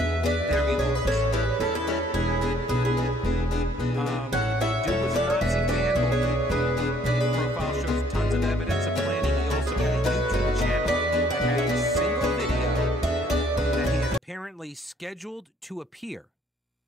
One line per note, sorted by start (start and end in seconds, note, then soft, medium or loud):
0.00 0.40 E2 medium
0.00 0.14 E3 soft
0.00 0.15 B3 medium
0.00 0.15 D4 medium
0.00 0.15 G#4 medium
0.00 0.22 B4 medium
0.00 0.23 E5 medium
0.23 0.33 E3 medium
0.23 0.33 B3 medium
0.23 0.34 D4 medium
0.23 0.34 G#4 medium
0.23 0.50 B4 medium
0.23 0.52 D5 medium
0.50 0.74 C#2 medium
0.50 0.65 E3 medium
0.50 0.65 B3 medium
0.50 0.66 D4 medium
0.50 0.76 G#4 medium
0.50 0.66 G#4 medium
0.50 0.77 B4 medium
0.67 0.79 B3 soft
0.67 0.79 D4 soft
0.67 0.78 G#4 medium
0.78 1.01 B1 medium
0.78 0.89 E3 medium
0.78 0.89 B3 medium
0.78 0.89 D4 medium
0.78 0.95 G#4 medium
0.78 0.89 G#4 medium
0.78 0.95 C#5 medium
0.95 1.06 G#4 medium
0.95 1.06 B4 medium
1.05 1.49 A1 medium
1.05 1.24 E3 medium
1.05 1.24 G3 medium
1.05 1.24 C#4 medium
1.05 1.25 E4 medium
1.05 1.31 A4 medium
1.05 1.25 A4 medium
1.05 1.32 C#5 medium
1.32 1.42 E3 medium
1.32 1.43 G3 medium
1.32 1.43 C#4 medium
1.32 1.43 E4 medium
1.32 1.58 G4 medium
1.32 1.43 A4 medium
1.32 1.58 B4 medium
1.59 2.03 E2 medium
1.59 1.75 E3 medium
1.59 1.75 G3 medium
1.59 1.75 C#4 medium
1.59 1.74 E4 medium
1.59 1.75 E4 medium
1.59 1.74 A4 medium
1.75 1.86 C#4 soft
1.75 2.12 E4 medium
1.75 1.87 E4 soft
1.75 1.87 A4 soft
1.75 2.12 A4 medium
1.87 1.97 E3 medium
1.87 1.97 G3 medium
1.87 1.97 C#4 medium
1.87 1.98 E4 medium
1.87 1.98 A4 medium
2.13 2.57 E1 medium
2.13 2.33 E3 medium
2.13 2.33 B3 medium
2.13 2.33 D4 medium
2.13 2.53 E4 medium
2.13 2.54 G#4 medium
2.13 2.33 G#4 medium
2.41 2.51 E3 medium
2.41 2.52 B3 medium
2.41 2.52 D4 medium
2.41 2.52 G#4 medium
2.68 3.12 B1 medium
2.68 2.83 E3 medium
2.68 2.84 B3 medium
2.68 2.84 D4 medium
2.68 2.82 G#4 medium
2.68 2.84 G#4 medium
2.68 2.84 B4 medium
2.84 2.96 B3 soft
2.84 2.96 D4 soft
2.84 3.09 E4 medium
2.84 2.96 G#4 soft
2.84 3.10 G#4 medium
2.97 3.07 E3 medium
2.97 3.07 B3 medium
2.97 3.07 D4 medium
2.97 3.07 G#4 medium
3.23 3.67 E1 medium
3.23 3.42 E3 medium
3.23 3.42 B3 medium
3.23 3.43 D4 medium
3.23 3.43 G#4 medium
3.51 3.61 E3 medium
3.51 3.61 B3 medium
3.51 3.61 D4 medium
3.51 3.61 G#4 medium
3.78 4.22 B1 medium
3.78 3.93 E3 medium
3.78 3.93 B3 medium
3.78 3.94 D4 medium
3.78 3.93 G#4 medium
3.94 4.05 B3 soft
3.94 4.05 D4 soft
3.94 4.05 G#4 soft
4.06 4.16 E3 medium
4.06 4.16 B3 medium
4.06 4.16 D4 medium
4.06 4.16 G#4 medium
4.32 4.76 A1 medium
4.32 4.51 E3 medium
4.32 4.51 G3 medium
4.32 4.51 C#4 medium
4.32 4.51 E4 medium
4.32 4.52 A4 medium
4.32 4.58 C#5 medium
4.32 4.60 F#5 medium
4.60 4.70 E3 medium
4.60 4.70 G3 medium
4.60 4.70 C#4 medium
4.60 4.70 E4 medium
4.60 4.70 A4 medium
4.60 4.86 C#5 medium
4.60 4.87 E5 medium
4.87 5.30 E1 medium
4.87 5.01 E3 medium
4.87 5.02 G3 medium
4.87 5.02 C#4 medium
4.87 5.02 E4 medium
4.87 5.12 A4 medium
4.87 5.01 A4 medium
4.87 5.15 C#5 medium
5.02 5.13 C#4 soft
5.02 5.13 E4 soft
5.02 5.13 A4 soft
5.13 5.24 E3 medium
5.13 5.24 G3 medium
5.13 5.24 C#4 medium
5.13 5.24 E4 medium
5.13 5.28 A4 medium
5.13 5.24 A4 medium
5.13 5.29 D5 medium
5.29 5.34 A4 medium
5.29 5.35 C#5 medium
5.41 5.85 E1 medium
5.41 5.59 E3 soft
5.41 5.59 B3 medium
5.41 5.60 D4 medium
5.41 5.60 G#4 medium
5.41 5.66 B4 medium
5.41 5.68 E5 medium
5.68 5.78 E3 medium
5.68 5.78 B3 medium
5.68 5.78 D4 medium
5.68 5.79 G#4 medium
5.68 5.94 B4 medium
5.68 5.94 D5 medium
5.95 6.39 B1 medium
5.95 6.10 E3 medium
5.95 6.10 B3 medium
5.95 6.10 D4 medium
5.95 6.09 G#4 medium
5.95 6.10 G#4 medium
5.95 6.11 C#5 medium
6.10 6.22 B3 soft
6.10 6.22 D4 soft
6.10 6.47 G#4 medium
6.10 6.22 G#4 soft
6.10 6.51 C#5 medium
6.22 6.32 E3 medium
6.22 6.33 B3 medium
6.22 6.33 D4 medium
6.22 6.33 G#4 medium
6.49 6.93 E1 medium
6.49 6.68 E3 medium
6.49 6.68 B3 medium
6.49 6.69 D4 medium
6.49 6.69 G#4 medium
6.49 6.90 G#4 medium
6.49 6.90 B4 medium
6.77 6.87 E3 medium
6.77 6.87 B3 medium
6.77 6.88 D4 loud
6.77 6.88 G#4 medium
7.04 7.48 B1 medium
7.04 7.19 E3 medium
7.04 7.19 B3 medium
7.04 7.20 D4 medium
7.04 7.19 G#4 medium
7.04 7.22 B4 medium
7.04 7.20 D5 medium
7.20 7.32 B3 soft
7.20 7.32 D4 soft
7.20 7.31 G#4 soft
7.20 7.47 G#4 medium
7.20 7.47 B4 medium
7.33 7.42 E3 medium
7.33 7.43 B3 medium
7.33 7.43 D4 medium
7.33 7.43 G#4 medium
7.59 8.02 C#2 medium
7.59 7.78 C#3 medium
7.59 7.78 G#3 medium
7.59 7.78 B3 medium
7.59 7.78 F4 medium
7.59 7.78 G#4 medium
7.87 7.97 C#3 medium
7.87 7.97 G#3 medium
7.87 7.97 B3 medium
7.87 7.97 F4 medium
7.87 7.97 G#4 medium
8.13 8.57 G#1 medium
8.13 8.28 C#3 medium
8.13 8.29 G#3 medium
8.13 8.29 B3 medium
8.13 8.29 F4 medium
8.13 8.29 G#4 medium
8.30 8.41 B3 soft
8.30 8.41 F4 soft
8.30 8.41 G#4 soft
8.42 8.51 C#3 medium
8.42 8.51 G#3 medium
8.42 8.51 B3 medium
8.42 8.51 F4 medium
8.42 8.52 G#4 medium
8.68 9.11 F#2 medium
8.68 8.87 C#3 medium
8.68 8.87 E3 medium
8.68 8.87 A3 medium
8.68 8.87 C#4 medium
8.68 8.87 F#4 medium
8.68 8.93 C#5 medium
8.68 8.97 E5 medium
8.95 9.05 C#3 medium
8.95 9.05 E3 medium
8.95 9.06 A3 medium
8.95 9.06 C#4 medium
8.95 9.06 F#4 medium
8.95 9.21 A4 medium
8.95 9.24 C#5 medium
9.22 9.66 C#2 medium
9.22 9.37 C#3 medium
9.22 9.37 E3 medium
9.22 9.38 A3 medium
9.22 9.38 C#4 medium
9.22 9.48 F#4 medium
9.22 9.37 F#4 medium
9.22 9.51 A4 medium
9.38 9.49 A3 soft
9.38 9.50 C#4 soft
9.38 9.49 F#4 soft
9.50 9.60 C#3 medium
9.50 9.60 E3 medium
9.50 9.60 A3 medium
9.50 9.60 C#4 medium
9.50 9.60 F#4 medium
9.50 9.58 A4 medium
9.50 9.56 C#5 medium
9.66 9.80 G#4 medium
9.66 9.72 B4 medium
9.76 10.20 B1 medium
9.76 9.95 B2 medium
9.76 9.95 F#3 medium
9.76 9.95 A3 medium
9.76 9.95 D#4 medium
9.76 9.96 F#4 medium
9.76 10.05 A4 medium
9.76 10.05 C#5 medium
10.04 10.14 B2 medium
10.04 10.14 F#3 medium
10.04 10.14 A3 medium
10.04 10.14 D#4 medium
10.04 10.14 F#4 loud
10.04 10.30 F#4 medium
10.04 10.30 B4 medium
10.31 10.74 F#1 medium
10.31 10.46 B2 medium
10.31 10.46 F#3 medium
10.31 10.46 A3 medium
10.31 10.46 D#4 medium
10.31 10.57 F#4 medium
10.31 10.45 F#4 medium
10.31 10.60 B4 medium
10.46 10.58 A3 soft
10.46 10.58 D#4 soft
10.46 10.58 F#4 soft
10.58 10.68 B2 medium
10.58 10.68 F#3 medium
10.58 10.68 A3 medium
10.58 10.69 D#4 medium
10.58 10.69 F#4 medium
10.58 10.85 B4 medium
10.58 10.85 D#5 medium
10.85 11.29 E2 medium
10.85 11.04 E3 medium
10.85 11.04 B3 medium
10.85 11.04 D4 medium
10.85 11.04 G#4 medium
10.85 11.26 B4 medium
10.85 11.26 D5 medium
11.12 11.22 E3 medium
11.12 11.23 B3 medium
11.12 11.23 D4 medium
11.12 11.23 G#4 medium
11.30 11.54 D5 medium
11.30 11.57 F#5 medium
11.40 11.83 B1 medium
11.40 11.55 E3 medium
11.40 11.55 B3 medium
11.40 11.55 D4 medium
11.40 11.54 G#4 medium
11.55 11.66 B3 soft
11.55 11.66 D4 soft
11.55 11.66 G#4 medium
11.55 11.67 C#5 medium
11.55 11.68 E5 medium
11.67 11.77 E3 medium
11.67 11.77 B3 medium
11.67 11.77 D4 medium
11.67 11.77 G#4 medium
11.67 11.93 B4 medium
11.67 11.93 D5 medium
11.94 12.17 D2 medium
11.94 12.12 E3 medium
11.94 12.12 B3 medium
11.94 12.13 D4 medium
11.94 12.20 G#4 medium
11.94 12.13 G#4 medium
11.94 12.23 C#5 medium
12.21 12.44 C#2 medium
12.21 12.31 E3 medium
12.21 12.31 B3 medium
12.21 12.32 D4 medium
12.21 12.32 G#4 medium
12.21 12.39 G#4 medium
12.21 12.40 B4 medium
12.37 12.91 F#4 medium
12.37 12.92 A4 medium
12.49 12.92 B1 medium
12.49 12.63 B2 medium
12.49 12.63 F#3 medium
12.49 12.63 A3 medium
12.49 12.64 D#4 medium
12.49 12.62 F#4 medium
12.63 12.75 A3 soft
12.63 12.75 D#4 soft
12.63 12.75 F#4 soft
12.75 12.85 B2 medium
12.75 12.86 F#3 medium
12.75 12.86 A3 medium
12.75 12.86 D#4 medium
12.75 12.86 F#4 medium
13.02 13.24 E2 medium
13.02 13.21 E3 medium
13.02 13.22 B3 medium
13.02 13.22 D4 medium
13.02 13.22 G#4 medium
13.02 13.29 E5 medium
13.30 13.53 D2 medium
13.30 13.40 E3 medium
13.30 13.40 B3 medium
13.30 13.41 D4 medium
13.30 13.41 G#4 medium
13.30 13.57 D5 loud
13.57 13.80 C#2 medium
13.57 13.72 E3 medium
13.57 13.72 B3 medium
13.57 13.72 D4 medium
13.57 13.71 G#4 medium
13.57 13.72 B4 medium
13.73 13.83 B3 soft
13.73 13.84 D4 soft
13.73 13.84 G#4 soft
13.73 13.84 B4 medium
13.84 14.07 B1 medium
13.84 13.94 E3 medium
13.84 13.94 B3 medium
13.84 13.95 D4 medium
13.84 13.95 G#4 medium
13.84 14.02 C#5 medium
14.02 14.13 B4 medium
14.11 14.18 A1 medium
14.11 14.18 E3 medium
14.11 14.18 G3 medium
14.11 14.18 C#4 medium
14.11 14.18 E4 medium
14.11 14.18 A4 medium
14.11 14.18 C#5 medium